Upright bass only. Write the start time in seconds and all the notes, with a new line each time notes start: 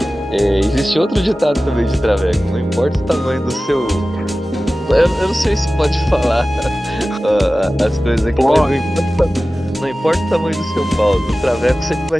Already playing: C#2
0.39 B1
1.56 C#2
2.34 F2
3.90 F2
4.67 D#2
5.45 C#2
6.62 B1
7.63 C#2
8.56 F2
10.13 F2
10.91 D#2
11.69 C#2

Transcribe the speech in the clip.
é, existe outro ditado também de Traveco, não importa o tamanho do seu. Eu, eu não sei se pode falar uh, as coisas aqui, mas não importa, não importa o tamanho do seu pau, do Traveco sempre vai